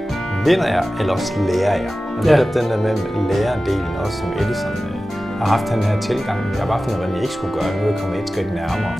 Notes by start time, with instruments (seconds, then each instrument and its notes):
Already playing: steel-string acoustic guitar E4
0.08 picked electric bass A#1, clean electric guitar A#2, steel-string acoustic guitar A#2 D3 F3 A#3 D4 A#4, tenor saxophone D4, kick, closed hi-hat
0.45 steel-string acoustic guitar F3 A#3 D4 A#4, tenor saxophone A#3, closed hi-hat
0.62 steel-string acoustic guitar F3 A#3 D4 A#4
0.81 clean electric guitar D3, tenor saxophone A3, closed hi-hat
0.97 steel-string acoustic guitar F3 A#3 D4 A#4
1.17 steel-string acoustic guitar A#2 D3 F3 A#3 D4 A#4, tenor saxophone G3, clean electric guitar D4, snare, closed hi-hat
1.51 clean electric guitar D3, steel-string acoustic guitar F3 A#3 D4, tenor saxophone A#3, closed hi-hat
1.55 steel-string acoustic guitar A#4
1.70 steel-string acoustic guitar F3 A#3 D4 A#4
1.88 tenor saxophone A3, clean electric guitar A#3, closed hi-hat
2.06 steel-string acoustic guitar F3 A#3 D4 A#4
2.22 picked electric bass F1, clean electric guitar F2, steel-string acoustic guitar F3 F4 A4, tenor saxophone B3, kick, closed hi-hat
2.59 steel-string acoustic guitar F3 C4 F4 A4, tenor saxophone C4, closed hi-hat
2.77 steel-string acoustic guitar C4 F4 A4
2.96 clean electric guitar F3, tenor saxophone B3, closed hi-hat
3.14 steel-string acoustic guitar C4 F4 A4
3.31 picked electric bass C2, steel-string acoustic guitar F3 C4 F4 A4, clean electric guitar C4, tenor saxophone F4, kick, snare, closed hi-hat
3.67 clean electric guitar F3, steel-string acoustic guitar F3 C4 F4 A4, closed hi-hat
3.84 steel-string acoustic guitar C4 F4 A4
4.03 clean electric guitar A3, tenor saxophone E4, closed hi-hat
4.20 steel-string acoustic guitar C4 F4 A4
4.37 picked electric bass G1, steel-string acoustic guitar G2 D3 A3 B3 D4 G4, clean electric guitar G3, tenor saxophone D4, kick, closed hi-hat
4.72 steel-string acoustic guitar A3 B3 D4 G4, closed hi-hat
4.92 steel-string acoustic guitar A3 B3 D4 G4
5.09 clean electric guitar G3, tenor saxophone F4, closed hi-hat
5.27 steel-string acoustic guitar A3 B3 D4 G4
5.44 steel-string acoustic guitar G2 D3 A3 B3 D4 G4, clean electric guitar D4, tenor saxophone E4, snare, closed hi-hat
5.81 clean electric guitar G3, steel-string acoustic guitar A3 B3 D4 G4, closed hi-hat
5.98 steel-string acoustic guitar A3 B3 D4 G4
6.17 clean electric guitar B3, tenor saxophone D4, closed hi-hat
6.34 steel-string acoustic guitar A3 B3 D4 G4
6.52 picked electric bass C2, steel-string acoustic guitar C3 G3 D4 E4 G4, clean electric guitar C3, tenor saxophone C4, kick, closed hi-hat
6.88 steel-string acoustic guitar G3 D4 E4 G4, closed hi-hat
7.05 steel-string acoustic guitar D4 E4 G4
7.25 clean electric guitar E3, tenor saxophone C4, closed hi-hat
7.42 steel-string acoustic guitar D4 E4 G4
7.60 picked electric bass G2, steel-string acoustic guitar C3 G3 D4 E4 G4, clean electric guitar D4, tenor saxophone E4, kick, snare, closed hi-hat
7.96 clean electric guitar E3, steel-string acoustic guitar G3 D4 E4 G4, closed hi-hat
8.15 steel-string acoustic guitar D4 E4 G4
8.33 clean electric guitar G3, closed hi-hat
8.50 steel-string acoustic guitar D4 E4 G4
8.68 picked electric bass A#1, steel-string acoustic guitar A#2 D3 F3 A#3 D4 A#4, clean electric guitar A#2, tenor saxophone D4, kick, closed hi-hat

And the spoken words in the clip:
vinder jeg, eller også lærer jeg. Og ja. netop den der med lærerdelen også, som Edison øh, har haft den her tilgang. Jeg har bare fundet hvad jeg ikke skulle gøre. Nu er jeg kommet et skridt nærmere.